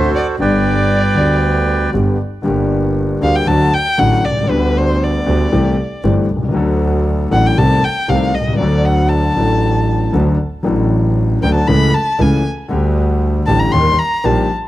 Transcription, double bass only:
0, 0, Header, 1, 2, 480
1, 0, Start_track
1, 0, Tempo, 512821
1, 365, Time_signature, 4, 2, 24, 8
1, 13740, End_track
2, 0, Start_track
2, 0, Title_t, "Double bass"
2, 0, Program_c, 0, 43
2, 367, Note_on_c, 0, 31, 78
2, 1051, Note_off_c, 0, 31, 0
2, 1090, Note_on_c, 0, 38, 68
2, 1776, Note_off_c, 0, 38, 0
2, 1815, Note_on_c, 0, 31, 71
2, 2016, Note_off_c, 0, 31, 0
2, 2295, Note_on_c, 0, 31, 75
2, 2979, Note_off_c, 0, 31, 0
2, 3010, Note_on_c, 0, 38, 72
2, 3213, Note_off_c, 0, 38, 0
2, 3250, Note_on_c, 0, 38, 73
2, 3454, Note_off_c, 0, 38, 0
2, 3730, Note_on_c, 0, 33, 74
2, 3933, Note_off_c, 0, 33, 0
2, 3964, Note_on_c, 0, 36, 50
2, 4194, Note_off_c, 0, 36, 0
2, 4200, Note_on_c, 0, 38, 76
2, 4891, Note_off_c, 0, 38, 0
2, 4930, Note_on_c, 0, 38, 82
2, 5133, Note_off_c, 0, 38, 0
2, 5171, Note_on_c, 0, 36, 80
2, 5373, Note_off_c, 0, 36, 0
2, 5657, Note_on_c, 0, 31, 76
2, 5855, Note_off_c, 0, 31, 0
2, 5895, Note_on_c, 0, 36, 52
2, 6126, Note_off_c, 0, 36, 0
2, 6132, Note_on_c, 0, 38, 76
2, 6814, Note_off_c, 0, 38, 0
2, 6852, Note_on_c, 0, 33, 76
2, 7052, Note_off_c, 0, 33, 0
2, 7091, Note_on_c, 0, 36, 84
2, 7291, Note_off_c, 0, 36, 0
2, 7571, Note_on_c, 0, 36, 68
2, 7771, Note_off_c, 0, 36, 0
2, 7815, Note_on_c, 0, 36, 51
2, 8043, Note_off_c, 0, 36, 0
2, 8049, Note_on_c, 0, 38, 72
2, 8733, Note_off_c, 0, 38, 0
2, 8770, Note_on_c, 0, 33, 81
2, 9456, Note_off_c, 0, 33, 0
2, 9487, Note_on_c, 0, 38, 72
2, 9692, Note_off_c, 0, 38, 0
2, 9968, Note_on_c, 0, 33, 76
2, 10656, Note_off_c, 0, 33, 0
2, 10688, Note_on_c, 0, 38, 67
2, 10893, Note_off_c, 0, 38, 0
2, 10934, Note_on_c, 0, 37, 87
2, 11136, Note_off_c, 0, 37, 0
2, 11411, Note_on_c, 0, 37, 80
2, 11614, Note_off_c, 0, 37, 0
2, 11892, Note_on_c, 0, 38, 71
2, 12576, Note_off_c, 0, 38, 0
2, 12607, Note_on_c, 0, 33, 82
2, 12811, Note_off_c, 0, 33, 0
2, 12849, Note_on_c, 0, 39, 78
2, 13051, Note_off_c, 0, 39, 0
2, 13333, Note_on_c, 0, 34, 83
2, 13532, Note_off_c, 0, 34, 0
2, 13740, End_track
0, 0, End_of_file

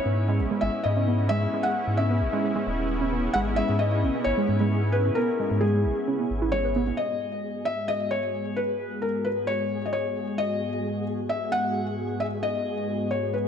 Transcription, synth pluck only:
0, 0, Header, 1, 2, 480
1, 0, Start_track
1, 0, Key_signature, 5, "minor"
1, 0, Tempo, 454545
1, 1619, Time_signature, 4, 2, 24, 8
1, 14226, End_track
2, 0, Start_track
2, 0, Title_t, "Synth pluck"
2, 0, Program_c, 0, 84
2, 60, Note_on_c, 0, 59, 78
2, 166, Note_off_c, 0, 59, 0
2, 300, Note_on_c, 0, 56, 101
2, 406, Note_off_c, 0, 56, 0
2, 420, Note_on_c, 0, 56, 75
2, 526, Note_off_c, 0, 56, 0
2, 539, Note_on_c, 0, 56, 101
2, 646, Note_off_c, 0, 56, 0
2, 659, Note_on_c, 0, 56, 86
2, 773, Note_off_c, 0, 56, 0
2, 1020, Note_on_c, 0, 61, 77
2, 1134, Note_off_c, 0, 61, 0
2, 1139, Note_on_c, 0, 59, 82
2, 1245, Note_off_c, 0, 59, 0
2, 1380, Note_on_c, 0, 56, 102
2, 1486, Note_off_c, 0, 56, 0
2, 1500, Note_on_c, 0, 56, 76
2, 1606, Note_off_c, 0, 56, 0
2, 1621, Note_on_c, 0, 56, 102
2, 1726, Note_off_c, 0, 56, 0
2, 1740, Note_on_c, 0, 56, 79
2, 1854, Note_off_c, 0, 56, 0
2, 2101, Note_on_c, 0, 61, 83
2, 2214, Note_off_c, 0, 61, 0
2, 2220, Note_on_c, 0, 59, 79
2, 2326, Note_off_c, 0, 59, 0
2, 2460, Note_on_c, 0, 56, 102
2, 2566, Note_off_c, 0, 56, 0
2, 2580, Note_on_c, 0, 56, 87
2, 2686, Note_off_c, 0, 56, 0
2, 2700, Note_on_c, 0, 56, 102
2, 2806, Note_off_c, 0, 56, 0
2, 2818, Note_on_c, 0, 56, 78
2, 2933, Note_off_c, 0, 56, 0
2, 3179, Note_on_c, 0, 61, 80
2, 3293, Note_off_c, 0, 61, 0
2, 3299, Note_on_c, 0, 59, 79
2, 3405, Note_off_c, 0, 59, 0
2, 3539, Note_on_c, 0, 56, 100
2, 3645, Note_off_c, 0, 56, 0
2, 3659, Note_on_c, 0, 56, 78
2, 3765, Note_off_c, 0, 56, 0
2, 3779, Note_on_c, 0, 56, 100
2, 3885, Note_off_c, 0, 56, 0
2, 3899, Note_on_c, 0, 56, 77
2, 4013, Note_off_c, 0, 56, 0
2, 4259, Note_on_c, 0, 61, 76
2, 4373, Note_off_c, 0, 61, 0
2, 4379, Note_on_c, 0, 59, 77
2, 4485, Note_off_c, 0, 59, 0
2, 4619, Note_on_c, 0, 56, 106
2, 4726, Note_off_c, 0, 56, 0
2, 4739, Note_on_c, 0, 56, 75
2, 4845, Note_off_c, 0, 56, 0
2, 4859, Note_on_c, 0, 56, 99
2, 4965, Note_off_c, 0, 56, 0
2, 4979, Note_on_c, 0, 56, 82
2, 5093, Note_off_c, 0, 56, 0
2, 5339, Note_on_c, 0, 61, 80
2, 5453, Note_off_c, 0, 61, 0
2, 5458, Note_on_c, 0, 59, 83
2, 5565, Note_off_c, 0, 59, 0
2, 5699, Note_on_c, 0, 56, 97
2, 5805, Note_off_c, 0, 56, 0
2, 5820, Note_on_c, 0, 56, 77
2, 5926, Note_off_c, 0, 56, 0
2, 5938, Note_on_c, 0, 56, 101
2, 6045, Note_off_c, 0, 56, 0
2, 6060, Note_on_c, 0, 56, 78
2, 6173, Note_off_c, 0, 56, 0
2, 6419, Note_on_c, 0, 61, 83
2, 6533, Note_off_c, 0, 61, 0
2, 6538, Note_on_c, 0, 59, 76
2, 6645, Note_off_c, 0, 59, 0
2, 6778, Note_on_c, 0, 64, 103
2, 6885, Note_off_c, 0, 64, 0
2, 6898, Note_on_c, 0, 56, 84
2, 6962, Note_off_c, 0, 56, 0
2, 7019, Note_on_c, 0, 71, 79
2, 7125, Note_off_c, 0, 71, 0
2, 7140, Note_on_c, 0, 59, 105
2, 7203, Note_off_c, 0, 59, 0
2, 7259, Note_on_c, 0, 59, 79
2, 7366, Note_off_c, 0, 59, 0
2, 14226, End_track
0, 0, End_of_file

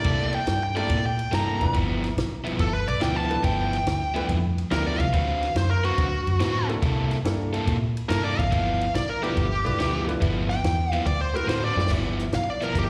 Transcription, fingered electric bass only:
0, 0, Header, 1, 2, 480
1, 0, Start_track
1, 0, Tempo, 423430
1, 56, Time_signature, 4, 2, 24, 8
1, 14620, End_track
2, 0, Start_track
2, 0, Title_t, "Fingered electric bass"
2, 0, Program_c, 0, 33
2, 56, Note_on_c, 0, 36, 87
2, 449, Note_off_c, 0, 36, 0
2, 542, Note_on_c, 0, 43, 93
2, 932, Note_off_c, 0, 43, 0
2, 1024, Note_on_c, 0, 46, 87
2, 1414, Note_off_c, 0, 46, 0
2, 1503, Note_on_c, 0, 43, 91
2, 1768, Note_off_c, 0, 43, 0
2, 1821, Note_on_c, 0, 29, 88
2, 1948, Note_off_c, 0, 29, 0
2, 1977, Note_on_c, 0, 31, 91
2, 2370, Note_off_c, 0, 31, 0
2, 2462, Note_on_c, 0, 35, 94
2, 2853, Note_off_c, 0, 35, 0
2, 2944, Note_on_c, 0, 31, 93
2, 3208, Note_off_c, 0, 31, 0
2, 3271, Note_on_c, 0, 35, 92
2, 3394, Note_off_c, 0, 35, 0
2, 3420, Note_on_c, 0, 38, 89
2, 3812, Note_off_c, 0, 38, 0
2, 3902, Note_on_c, 0, 31, 96
2, 4293, Note_off_c, 0, 31, 0
2, 4384, Note_on_c, 0, 38, 91
2, 4774, Note_off_c, 0, 38, 0
2, 4860, Note_on_c, 0, 41, 96
2, 5252, Note_off_c, 0, 41, 0
2, 5342, Note_on_c, 0, 38, 94
2, 5607, Note_off_c, 0, 38, 0
2, 5664, Note_on_c, 0, 36, 90
2, 5790, Note_off_c, 0, 36, 0
2, 5819, Note_on_c, 0, 38, 93
2, 6211, Note_off_c, 0, 38, 0
2, 6292, Note_on_c, 0, 42, 93
2, 6687, Note_off_c, 0, 42, 0
2, 6781, Note_on_c, 0, 38, 90
2, 7046, Note_off_c, 0, 38, 0
2, 7106, Note_on_c, 0, 42, 89
2, 7231, Note_off_c, 0, 42, 0
2, 7257, Note_on_c, 0, 45, 96
2, 7650, Note_off_c, 0, 45, 0
2, 7736, Note_on_c, 0, 36, 93
2, 8129, Note_off_c, 0, 36, 0
2, 8216, Note_on_c, 0, 43, 90
2, 8609, Note_off_c, 0, 43, 0
2, 8700, Note_on_c, 0, 46, 92
2, 9091, Note_off_c, 0, 46, 0
2, 9175, Note_on_c, 0, 43, 98
2, 9442, Note_off_c, 0, 43, 0
2, 9509, Note_on_c, 0, 33, 87
2, 9632, Note_off_c, 0, 33, 0
2, 9660, Note_on_c, 0, 31, 91
2, 10051, Note_off_c, 0, 31, 0
2, 10145, Note_on_c, 0, 35, 96
2, 10534, Note_off_c, 0, 35, 0
2, 10626, Note_on_c, 0, 31, 88
2, 10889, Note_off_c, 0, 31, 0
2, 10954, Note_on_c, 0, 35, 98
2, 11075, Note_off_c, 0, 35, 0
2, 11105, Note_on_c, 0, 38, 95
2, 11494, Note_off_c, 0, 38, 0
2, 11589, Note_on_c, 0, 31, 101
2, 11976, Note_off_c, 0, 31, 0
2, 12053, Note_on_c, 0, 40, 99
2, 12447, Note_off_c, 0, 40, 0
2, 12542, Note_on_c, 0, 38, 93
2, 12932, Note_off_c, 0, 38, 0
2, 13004, Note_on_c, 0, 45, 97
2, 13276, Note_off_c, 0, 45, 0
2, 13333, Note_on_c, 0, 42, 92
2, 13463, Note_off_c, 0, 42, 0
2, 13504, Note_on_c, 0, 31, 82
2, 13893, Note_off_c, 0, 31, 0
2, 13975, Note_on_c, 0, 35, 86
2, 14369, Note_off_c, 0, 35, 0
2, 14457, Note_on_c, 0, 31, 85
2, 14620, Note_off_c, 0, 31, 0
2, 14620, End_track
0, 0, End_of_file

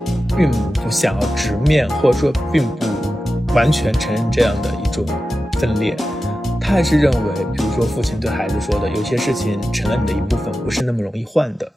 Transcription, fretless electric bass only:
0, 0, Header, 1, 3, 480
1, 0, Start_track
1, 0, Tempo, 454890
1, 804, Time_signature, 7, 3, 24, 8
1, 11401, End_track
2, 0, Start_track
2, 0, Title_t, "Fretless electric bass"
2, 0, Program_c, 0, 35
2, 73, Note_on_c, 0, 34, 86
2, 442, Note_off_c, 0, 34, 0
2, 442, Note_on_c, 0, 37, 71
2, 685, Note_on_c, 0, 44, 78
2, 701, Note_off_c, 0, 37, 0
2, 784, Note_off_c, 0, 44, 0
2, 795, Note_on_c, 0, 51, 78
2, 1169, Note_on_c, 0, 37, 74
2, 1185, Note_off_c, 0, 51, 0
2, 1465, Note_off_c, 0, 37, 0
2, 1526, Note_on_c, 0, 37, 78
2, 1625, Note_off_c, 0, 37, 0
2, 1763, Note_on_c, 0, 51, 92
2, 1863, Note_off_c, 0, 51, 0
2, 1895, Note_on_c, 0, 39, 73
2, 2090, Note_off_c, 0, 39, 0
2, 2237, Note_on_c, 0, 37, 93
2, 2340, Note_off_c, 0, 37, 0
2, 2480, Note_on_c, 0, 39, 78
2, 2681, Note_off_c, 0, 39, 0
2, 2843, Note_on_c, 0, 51, 73
2, 2943, Note_off_c, 0, 51, 0
2, 3203, Note_on_c, 0, 44, 81
2, 3304, Note_off_c, 0, 44, 0
2, 3430, Note_on_c, 0, 34, 84
2, 3809, Note_off_c, 0, 34, 0
2, 3809, Note_on_c, 0, 37, 71
2, 4036, Note_on_c, 0, 44, 77
2, 4052, Note_off_c, 0, 37, 0
2, 4139, Note_off_c, 0, 44, 0
2, 4157, Note_on_c, 0, 51, 78
2, 4522, Note_on_c, 0, 37, 78
2, 4537, Note_off_c, 0, 51, 0
2, 4821, Note_off_c, 0, 37, 0
2, 4878, Note_on_c, 0, 37, 79
2, 4981, Note_off_c, 0, 37, 0
2, 5125, Note_on_c, 0, 51, 81
2, 5225, Note_off_c, 0, 51, 0
2, 5244, Note_on_c, 0, 39, 72
2, 5443, Note_off_c, 0, 39, 0
2, 5608, Note_on_c, 0, 37, 88
2, 5706, Note_off_c, 0, 37, 0
2, 5837, Note_on_c, 0, 39, 79
2, 6039, Note_off_c, 0, 39, 0
2, 6198, Note_on_c, 0, 51, 73
2, 6300, Note_off_c, 0, 51, 0
2, 6578, Note_on_c, 0, 44, 82
2, 6672, Note_off_c, 0, 44, 0
2, 6800, Note_on_c, 0, 34, 90
2, 7164, Note_off_c, 0, 34, 0
2, 7164, Note_on_c, 0, 37, 75
2, 7423, Note_on_c, 0, 44, 85
2, 7439, Note_off_c, 0, 37, 0
2, 7515, Note_off_c, 0, 44, 0
2, 7523, Note_on_c, 0, 51, 74
2, 7893, Note_on_c, 0, 37, 65
2, 7909, Note_off_c, 0, 51, 0
2, 8187, Note_off_c, 0, 37, 0
2, 8244, Note_on_c, 0, 37, 80
2, 8344, Note_off_c, 0, 37, 0
2, 8481, Note_on_c, 0, 51, 89
2, 8581, Note_off_c, 0, 51, 0
2, 8615, Note_on_c, 0, 39, 78
2, 8809, Note_off_c, 0, 39, 0
2, 8968, Note_on_c, 0, 37, 99
2, 9065, Note_off_c, 0, 37, 0
2, 9200, Note_on_c, 0, 39, 84
2, 9400, Note_off_c, 0, 39, 0
2, 9566, Note_on_c, 0, 51, 77
2, 9664, Note_off_c, 0, 51, 0
2, 9922, Note_on_c, 0, 44, 86
2, 10022, Note_off_c, 0, 44, 0
2, 10155, Note_on_c, 0, 34, 102
2, 10513, Note_off_c, 0, 34, 0
2, 10513, Note_on_c, 0, 37, 75
2, 10763, Note_on_c, 0, 44, 80
2, 10779, Note_off_c, 0, 37, 0
2, 10862, Note_off_c, 0, 44, 0
2, 10879, Note_on_c, 0, 51, 77
2, 11242, Note_on_c, 0, 37, 74
2, 11258, Note_off_c, 0, 51, 0
2, 11401, Note_off_c, 0, 37, 0
2, 11401, End_track
3, 0, Start_track
3, 0, Title_t, "Muted fretless electric bass strokes"
3, 2370, Note_on_c, 9, 29, 35
3, 2475, Note_off_c, 9, 29, 0
3, 3096, Note_on_c, 9, 29, 35
3, 3202, Note_off_c, 9, 29, 0
3, 3319, Note_on_c, 9, 29, 31
3, 3424, Note_off_c, 9, 29, 0
3, 5715, Note_on_c, 9, 29, 34
3, 5820, Note_off_c, 9, 29, 0
3, 6463, Note_on_c, 9, 29, 31
3, 6568, Note_off_c, 9, 29, 0
3, 6690, Note_on_c, 9, 29, 32
3, 6796, Note_off_c, 9, 29, 0
3, 9092, Note_on_c, 9, 29, 37
3, 9197, Note_off_c, 9, 29, 0
3, 9814, Note_on_c, 9, 29, 33
3, 9919, Note_off_c, 9, 29, 0
3, 10048, Note_on_c, 9, 29, 31
3, 10154, Note_off_c, 9, 29, 0
3, 11401, End_track
0, 0, End_of_file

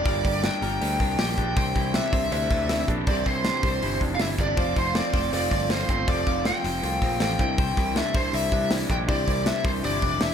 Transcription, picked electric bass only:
0, 0, Header, 1, 2, 480
1, 0, Start_track
1, 0, Tempo, 376176
1, 69, Time_signature, 4, 2, 24, 8
1, 13182, End_track
2, 0, Start_track
2, 0, Title_t, "Picked electric bass"
2, 0, Program_c, 0, 34
2, 72, Note_on_c, 0, 31, 104
2, 275, Note_off_c, 0, 31, 0
2, 315, Note_on_c, 0, 31, 111
2, 620, Note_off_c, 0, 31, 0
2, 791, Note_on_c, 0, 31, 92
2, 996, Note_off_c, 0, 31, 0
2, 1038, Note_on_c, 0, 38, 89
2, 1240, Note_off_c, 0, 38, 0
2, 1277, Note_on_c, 0, 36, 95
2, 1479, Note_off_c, 0, 36, 0
2, 1518, Note_on_c, 0, 34, 85
2, 1720, Note_off_c, 0, 34, 0
2, 1757, Note_on_c, 0, 34, 87
2, 1960, Note_off_c, 0, 34, 0
2, 1999, Note_on_c, 0, 36, 102
2, 2201, Note_off_c, 0, 36, 0
2, 2242, Note_on_c, 0, 36, 107
2, 2546, Note_off_c, 0, 36, 0
2, 2716, Note_on_c, 0, 36, 116
2, 2920, Note_off_c, 0, 36, 0
2, 2956, Note_on_c, 0, 38, 104
2, 3160, Note_off_c, 0, 38, 0
2, 3196, Note_on_c, 0, 38, 87
2, 3605, Note_off_c, 0, 38, 0
2, 3679, Note_on_c, 0, 34, 89
2, 3882, Note_off_c, 0, 34, 0
2, 3919, Note_on_c, 0, 36, 103
2, 4122, Note_off_c, 0, 36, 0
2, 4161, Note_on_c, 0, 36, 115
2, 4466, Note_off_c, 0, 36, 0
2, 4637, Note_on_c, 0, 36, 96
2, 4841, Note_off_c, 0, 36, 0
2, 4880, Note_on_c, 0, 31, 86
2, 5083, Note_off_c, 0, 31, 0
2, 5115, Note_on_c, 0, 29, 108
2, 5321, Note_off_c, 0, 29, 0
2, 5357, Note_on_c, 0, 31, 80
2, 5562, Note_off_c, 0, 31, 0
2, 5593, Note_on_c, 0, 31, 91
2, 5800, Note_off_c, 0, 31, 0
2, 5838, Note_on_c, 0, 29, 102
2, 6042, Note_off_c, 0, 29, 0
2, 6080, Note_on_c, 0, 29, 90
2, 6385, Note_off_c, 0, 29, 0
2, 6554, Note_on_c, 0, 29, 96
2, 6759, Note_off_c, 0, 29, 0
2, 6796, Note_on_c, 0, 29, 93
2, 7001, Note_off_c, 0, 29, 0
2, 7033, Note_on_c, 0, 31, 92
2, 7443, Note_off_c, 0, 31, 0
2, 7517, Note_on_c, 0, 31, 91
2, 7721, Note_off_c, 0, 31, 0
2, 7759, Note_on_c, 0, 29, 101
2, 7962, Note_off_c, 0, 29, 0
2, 7999, Note_on_c, 0, 29, 97
2, 8304, Note_off_c, 0, 29, 0
2, 8478, Note_on_c, 0, 29, 110
2, 8681, Note_off_c, 0, 29, 0
2, 8717, Note_on_c, 0, 36, 95
2, 8920, Note_off_c, 0, 36, 0
2, 8954, Note_on_c, 0, 34, 87
2, 9158, Note_off_c, 0, 34, 0
2, 9197, Note_on_c, 0, 33, 101
2, 9400, Note_off_c, 0, 33, 0
2, 9435, Note_on_c, 0, 36, 105
2, 9842, Note_off_c, 0, 36, 0
2, 9918, Note_on_c, 0, 36, 104
2, 10222, Note_off_c, 0, 36, 0
2, 10396, Note_on_c, 0, 36, 99
2, 10598, Note_off_c, 0, 36, 0
2, 10632, Note_on_c, 0, 36, 95
2, 10836, Note_off_c, 0, 36, 0
2, 10874, Note_on_c, 0, 36, 79
2, 11280, Note_off_c, 0, 36, 0
2, 11351, Note_on_c, 0, 34, 107
2, 11555, Note_off_c, 0, 34, 0
2, 11596, Note_on_c, 0, 36, 104
2, 11797, Note_off_c, 0, 36, 0
2, 11835, Note_on_c, 0, 36, 100
2, 12139, Note_off_c, 0, 36, 0
2, 12309, Note_on_c, 0, 36, 109
2, 12513, Note_off_c, 0, 36, 0
2, 12553, Note_on_c, 0, 31, 90
2, 12755, Note_off_c, 0, 31, 0
2, 12792, Note_on_c, 0, 29, 101
2, 12994, Note_off_c, 0, 29, 0
2, 13033, Note_on_c, 0, 28, 104
2, 13182, Note_off_c, 0, 28, 0
2, 13182, End_track
0, 0, End_of_file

